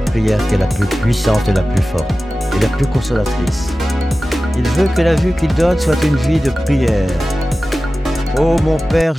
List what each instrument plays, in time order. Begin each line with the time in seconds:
Already playing: string section B2 G#3 B3, kalimba C#5
0.07 sub bass G#1, supersaw synth B3 D#4 F#4 G#4 D#5, synth arpeggio sound B3, string section F#4, kick, closed hi-hat
0.18 synth arpeggio sound B3
0.28 synth arpeggio sound F#4, snare, closed hi-hat
0.39 sub bass G#1, supersaw synth B3 D#4 F#4 G#4 F#5, synth arpeggio sound B3
0.49 synth arpeggio sound B3, closed hi-hat
0.61 synth arpeggio sound B4, kalimba F#5
0.71 synth arpeggio sound B4, kick, open hi-hat
0.82 sub bass G#1, supersaw synth B3 D#4 F#4 G#4 C#5, synth arpeggio sound B3, high woodblock
0.92 synth arpeggio sound B3, snare, closed hi-hat
1.03 synth arpeggio sound B3, high woodblock
1.13 synth arpeggio sound F#4, closed hi-hat
1.24 sub bass G#1, synth arpeggio sound B3, supersaw synth B3 D#4 F#4 G#4 C#5
1.34 sub bass G#1, synth arpeggio sound B3, supersaw synth B3 D#4 F#4 G#4 F#5, closed hi-hat
1.46 synth arpeggio sound B4, kalimba F#5
1.56 synth arpeggio sound B4, kalimba D#5, closed hi-hat, high woodblock
1.67 synth arpeggio sound B3
1.77 sub bass G#1, supersaw synth B3 D#4 F#4 G#4 D#5, synth arpeggio sound B3, kalimba C#5, kick, closed hi-hat
1.88 synth arpeggio sound B3
1.98 synth arpeggio sound F#4, kalimba F#5, closed hi-hat
2.09 sub bass G#1, supersaw synth B3 D#4 F#4 G#4 F#5, synth arpeggio sound B3, kick
2.20 synth arpeggio sound B3, closed hi-hat
2.31 synth arpeggio sound B4, kalimba F#5
2.41 synth arpeggio sound B4, open hi-hat
2.52 sub bass G#1, supersaw synth B3 D#4 F#4 G#4 C#5, synth arpeggio sound B3, snare, high woodblock
2.62 synth arpeggio sound B3, snare, closed hi-hat
2.73 synth arpeggio sound B3, high woodblock
2.83 synth arpeggio sound B3, closed hi-hat
2.94 sub bass G#1, supersaw synth B3 D#4 F#4 G#4 D#5, synth arpeggio sound F#4, kick
3.05 synth arpeggio sound D#4, closed hi-hat
3.16 synth arpeggio sound B4, high woodblock
3.26 sub bass G#1, supersaw synth B3 D#4 F#4 G#4 D#5, synth arpeggio sound B4, kalimba G#5, closed hi-hat
3.37 synth arpeggio sound B3
3.47 sub bass C#2, string section C#3 E4, supersaw synth C#4 E4 G#4 B4 E5, kick, closed hi-hat
3.59 synth arpeggio sound B3
3.69 synth arpeggio sound E4, snare, closed hi-hat
3.80 sub bass C#2, synth arpeggio sound B3, supersaw synth C#4 E4 G#4 B4 F#5
3.90 synth arpeggio sound B3, closed hi-hat
4.01 synth arpeggio sound B4, kalimba F#5
4.11 synth arpeggio sound B4, kick, open hi-hat
4.22 sub bass C#2, synth arpeggio sound B3, supersaw synth C#4 E4 G#4 B4 D#5, high woodblock
4.32 synth arpeggio sound B3, snare, closed hi-hat
4.44 synth arpeggio sound B3, high woodblock
4.54 synth arpeggio sound E4, closed hi-hat
4.65 sub bass C#2, synth arpeggio sound B3, supersaw synth C#4 E4 G#4 B4 D#5
4.75 sub bass C#2, synth arpeggio sound B3, supersaw synth C#4 E4 G#4 B4 F#5, closed hi-hat
4.86 synth arpeggio sound B4, kalimba F#5
4.96 synth arpeggio sound B4, kalimba E5, closed hi-hat, high woodblock
5.07 synth arpeggio sound B3
5.17 sub bass C#2, synth arpeggio sound B3, supersaw synth C#4 E4 G#4 B4 E5, kalimba C#5, kick, closed hi-hat
5.29 synth arpeggio sound B3
5.39 synth arpeggio sound E4, closed hi-hat
5.50 sub bass C#2, synth arpeggio sound B3, supersaw synth C#4 E4 G#4 B4 F#5, kick
5.60 synth arpeggio sound B3, closed hi-hat
5.71 kalimba B4, synth arpeggio sound B4
5.81 synth arpeggio sound B4, open hi-hat
5.92 sub bass C#2, synth arpeggio sound B3, supersaw synth C#4 E4 G#4 B4 D#5, high woodblock
6.03 synth arpeggio sound B3, snare, closed hi-hat
6.14 synth arpeggio sound B3, high woodblock
6.24 synth arpeggio sound E4, kalimba E5, closed hi-hat
6.35 sub bass C#2, synth arpeggio sound B3, supersaw synth C#4 E4 G#4 B4 D#5, kick
6.45 sub bass C#2, synth arpeggio sound B3, supersaw synth C#4 E4 G#4 B4 F#5, closed hi-hat
6.56 synth arpeggio sound B4, kalimba C#5, high woodblock
6.66 synth arpeggio sound B4, closed hi-hat
6.78 synth arpeggio sound B3
6.88 sub bass F#1, string section E3 F#3 A3, supersaw synth C#4 E4 F#4 A4 E5, kick, closed hi-hat
6.99 synth arpeggio sound C#4
7.09 synth arpeggio sound F#4, snare, closed hi-hat
7.20 sub bass F#1, supersaw synth C#4 E4 F#4 A4 F#5, synth arpeggio sound C#4
7.30 synth arpeggio sound C#4, closed hi-hat
7.41 synth arpeggio sound C#5, kalimba F#5
7.52 synth arpeggio sound C#5, kick, open hi-hat
7.63 sub bass F#1, supersaw synth C#4 E4 F#4 A4 D#5, synth arpeggio sound C#4, high woodblock
7.73 synth arpeggio sound C#4, snare, closed hi-hat
7.84 synth arpeggio sound C#4, high woodblock
7.94 synth arpeggio sound F#4, closed hi-hat
8.05 sub bass F#1, supersaw synth C#4 E4 F#4 A4 D#5, synth arpeggio sound C#4
8.15 sub bass F#1, synth arpeggio sound C#4, supersaw synth C#4 E4 F#4 A4 F#5, closed hi-hat
8.26 synth arpeggio sound C#5, kalimba F#5
8.37 synth arpeggio sound C#5, kalimba E5, closed hi-hat, high woodblock
8.48 synth arpeggio sound C#4
8.58 sub bass F#1, synth arpeggio sound C#4, supersaw synth C#4 E4 F#4 A4 E5, kalimba C#5, kick, closed hi-hat
8.69 synth arpeggio sound C#4
8.79 synth arpeggio sound F#4, kalimba F#5, closed hi-hat
8.90 sub bass F#1, supersaw synth C#4 E4 F#4 A4 F#5, synth arpeggio sound C#4, kick